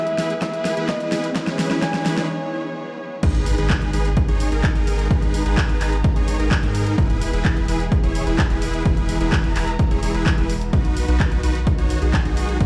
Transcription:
Already playing: E3 B3 E4 G#4 B4 E5, riser
0.07 closed hi-hat
0.18 E4 G#4 B4, snare, open hi-hat
0.30 closed hi-hat
0.42 E4 G#4 B4 E5, kick, snare, closed hi-hat
0.54 closed hi-hat
0.65 snare, open hi-hat
0.77 E4 G#4 B4, closed hi-hat
0.89 D#5, kick, snare, closed hi-hat
1.00 closed hi-hat
1.12 E4 G#4 B4, snare, open hi-hat
1.24 closed hi-hat
1.35 E4 G#4 B4 C#5, kick, snare, closed hi-hat
1.47 snare, closed hi-hat
1.59 snare, open hi-hat
1.71 E4 G#4 B4, snare, closed hi-hat
1.82 E4 G#4 B4 G#5, kick, snare, closed hi-hat
1.94 snare, closed hi-hat
2.06 snare, open hi-hat
2.17 E4 G#4 B4, snare, closed hi-hat
3.23 G#1 D#3 G#3 B3 D#4 G#4 B4, kick, closed hi-hat, crash, impact
3.35 closed hi-hat
3.46 open hi-hat
3.58 G#1 D#4 G#4 B4, closed hi-hat
3.70 kick, clap, closed hi-hat
3.82 closed hi-hat
3.93 G#1 D#4 G#4 B4, open hi-hat
4.05 closed hi-hat
4.17 kick, closed hi-hat
4.28 G#1 D#4 G#4 C#5, closed hi-hat
4.40 open hi-hat
4.52 G#1 D#4 G#4 A#4, closed hi-hat
4.64 kick, clap, closed hi-hat
4.75 G#1 D#4 G#4 A#4, closed hi-hat
4.87 open hi-hat
4.99 closed hi-hat
5.10 G#1 D#4 G#4 B4 A#5, kick, closed hi-hat
5.22 closed hi-hat
5.34 open hi-hat
5.46 G#1 D#4 G#4 B4, closed hi-hat
5.57 kick, clap, closed hi-hat
5.69 closed hi-hat
5.81 G#1 D#4 G#4 B4, clap, open hi-hat
5.92 closed hi-hat
6.04 kick, closed hi-hat
6.16 G#1 D#4 G#4 C#5, closed hi-hat
6.28 open hi-hat
6.39 G#1 D#4 G#4 A#4, closed hi-hat
6.51 kick, clap, closed hi-hat
6.63 G#2 D#4 G#4 A#4, closed hi-hat
6.75 open hi-hat
6.87 closed hi-hat
6.98 E1 E3 G#3 E4 G#4 B4, kick, closed hi-hat
7.10 closed hi-hat
7.22 open hi-hat
7.33 E1 E4 G#4 B4, closed hi-hat
7.45 kick, clap, closed hi-hat
7.57 closed hi-hat
7.68 E1 E4 G#4 B4, open hi-hat
7.80 closed hi-hat
7.92 kick, closed hi-hat
8.03 E1 E4 G#4 C#5, closed hi-hat
8.15 open hi-hat
8.27 E1 E4 G#4 B4, closed hi-hat
8.39 kick, clap, closed hi-hat
8.50 E1 E4 G#4 B4, closed hi-hat
8.62 open hi-hat
8.74 closed hi-hat
8.85 E1 E4 G#4 B4 A#5, kick, closed hi-hat
8.97 closed hi-hat
9.09 open hi-hat
9.21 E1 E4 G#4 B4, closed hi-hat
9.32 kick, clap, closed hi-hat
9.44 closed hi-hat
9.56 E1 E4 G#4 B4, clap, open hi-hat
9.68 closed hi-hat
9.79 kick, closed hi-hat
9.91 E1 E4 G#4 C#5, closed hi-hat
10.03 E1 E4 G#4 C#5, open hi-hat
10.14 E1 E4 G#4 B4, closed hi-hat
10.26 kick, clap, closed hi-hat
10.38 E1 E4 G#4 B4, closed hi-hat
10.50 open hi-hat
10.61 closed hi-hat
10.73 B1 D#3 F#3 D#4 F#4 B4, kick, closed hi-hat
10.85 closed hi-hat
10.97 open hi-hat
11.08 B1 D#4 F#4 B4, closed hi-hat
11.20 kick, clap, closed hi-hat
11.32 closed hi-hat
11.43 B1 D#4 F#4 B4, open hi-hat
11.55 closed hi-hat
11.67 kick, closed hi-hat
11.78 B1 D#4 F#4 C#5, closed hi-hat
11.90 open hi-hat
12.02 B1 D#4 F#4 G#4, closed hi-hat
12.14 kick, clap, closed hi-hat
12.25 B1 D#4 F#4 G#4, closed hi-hat
12.37 open hi-hat
12.49 closed hi-hat
12.60 B1 D#4 F#4 B4, kick, closed hi-hat

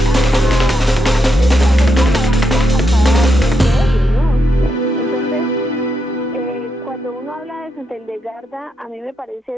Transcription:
Already playing: D1
0.06 snare
0.14 snare, closed hi-hat, open hi-hat
0.24 snare, closed hi-hat
0.33 snare, open hi-hat
0.42 snare, closed hi-hat
0.51 E1, snare, closed hi-hat, open hi-hat
0.60 snare, closed hi-hat
0.69 D1, kick, closed hi-hat, open hi-hat
0.79 snare
0.87 snare, closed hi-hat, open hi-hat
0.97 kick
1.05 snare, closed hi-hat, open hi-hat
1.15 snare
1.24 snare, closed hi-hat, open hi-hat
1.33 C2, snare, closed hi-hat
1.42 closed hi-hat, open hi-hat
1.50 snare, open hi-hat
1.60 snare, closed hi-hat, open hi-hat
1.70 snare
1.78 snare, closed hi-hat, open hi-hat
1.88 kick
1.96 snare, closed hi-hat, open hi-hat
2.06 E1, snare, closed hi-hat
2.15 D1, kick, snare, closed hi-hat, open hi-hat
2.24 snare, closed hi-hat
2.33 snare, closed hi-hat, open hi-hat
2.42 kick, snare, closed hi-hat
2.51 snare, closed hi-hat, open hi-hat
2.61 snare, closed hi-hat
2.69 closed hi-hat, open hi-hat
2.79 C2, kick
2.87 closed hi-hat, open hi-hat
3.06 snare, closed hi-hat, open hi-hat
3.15 snare, closed hi-hat, open hi-hat
3.19 snare, closed hi-hat
3.23 snare, closed hi-hat, open hi-hat
3.33 snare
3.42 D1, snare, closed hi-hat, open hi-hat
3.52 G1, kick
3.60 E1 B3 D4 E4 G4 B4, snare, floor tom, splash

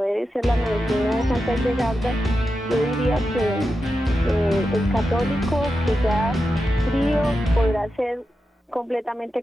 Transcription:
0.43 A1 A2 A3, kick, snare, ride, tambourine
0.66 ride, tambourine
0.88 C2 C3 C4, snare, ride, tambourine
1.11 ride, tambourine
1.24 kick
1.32 A1 A2 A3, kick, snare, ride, tambourine
1.56 C2 C3 C4, ride, tambourine
1.79 A1 A2, snare, ride, tambourine
2.02 A1 A2 A3, ride, tambourine
2.25 A2 A3 A4, kick, snare, ride, tambourine
2.47 ride
2.71 D2 D3 D4, snare, ride, tambourine
2.93 ride, tambourine
3.05 kick
3.16 A2 A3 A4, kick, snare, ride, tambourine
3.38 G2 G3 G4, ride, tambourine
3.60 A1 A2, snare, ride, tambourine
3.82 C2 C3 C4, tambourine
3.86 ride
4.05 E1 E2 E3, kick, snare, ride, tambourine
4.28 ride, tambourine
4.51 G1 G2 G3, snare, ride, tambourine
4.75 ride, tambourine
4.85 kick
4.95 E1 E2 E3, kick, snare, ride, tambourine
5.19 G1 G2 G3, ride, tambourine
5.41 E1 E2, snare, ride, tambourine
5.61 E1 E2 E3, ride
5.66 tambourine
5.85 B1 B2 B3, kick, snare, ride
5.89 tambourine
6.07 G1 G2 G3, ride
6.13 tambourine
6.31 E1 E2 E3, ride
6.35 snare, tambourine
6.54 A1 A2 A3, ride, tambourine
6.67 kick
6.78 kick, snare, tambourine
7.02 high tom, tambourine
7.13 high tom
7.23 A#1 A#2 A#3, mid tom, tambourine
7.45 A1 A2 E3 A3 C#4 E4, kick, crash, tambourine

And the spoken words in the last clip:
debe ser la medicina de Santa Hildegarda, yo diría que eh, el católico que sea frío podrá ser completamente